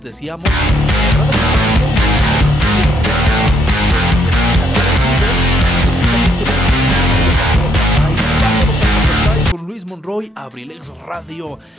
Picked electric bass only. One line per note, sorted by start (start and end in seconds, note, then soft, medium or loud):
0.47 0.67 D1 loud
0.69 0.89 D1 medium
0.90 1.10 G#1 medium
1.12 1.32 D1 medium
1.34 1.53 D#1 loud
1.54 1.74 A1 loud
1.76 1.96 D1 medium
1.97 2.17 G#1 loud
2.19 2.39 D1 loud
2.40 2.60 D1 medium
2.61 2.82 G#1 medium
2.83 3.03 D1 medium
3.04 3.25 D#1 medium
3.26 3.46 A1 loud
3.48 3.68 D1 medium
3.69 3.89 G#1 medium
3.90 4.10 F1 loud
4.12 4.32 F1 medium
4.33 4.53 A#1 loud
4.54 4.74 F1 medium
4.76 4.96 F1 medium
4.97 5.17 C2 loud
5.18 5.58 F1 loud
5.61 5.81 F1 medium
5.83 6.03 F1 medium
6.04 6.24 A#1 medium
6.26 6.46 F1 medium
6.46 6.67 F1 medium
6.68 6.88 C2 loud
6.89 7.29 F1 loud
7.33 7.53 D1 loud
7.54 7.74 D1 medium
7.75 7.96 G#1 loud
7.97 8.17 D1 medium
8.18 8.38 D#1 medium
8.40 8.60 A1 loud
8.61 8.81 D1 medium
8.83 9.03 G#1 loud
9.04 9.24 D1 medium
9.26 9.46 D1 medium
9.47 9.52 G#1 loud